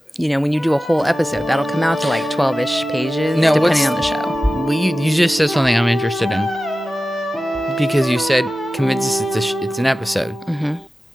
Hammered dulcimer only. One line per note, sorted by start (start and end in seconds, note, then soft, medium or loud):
0.98 2.96 D3 soft
1.41 3.03 A3 soft
1.81 3.43 D4 soft
2.97 5.44 D3 soft
3.41 5.04 A3 soft
3.82 5.45 D4 soft
4.23 5.85 E4 soft
6.19 8.17 G3 soft
7.34 9.28 E3 soft
8.81 10.73 G3 soft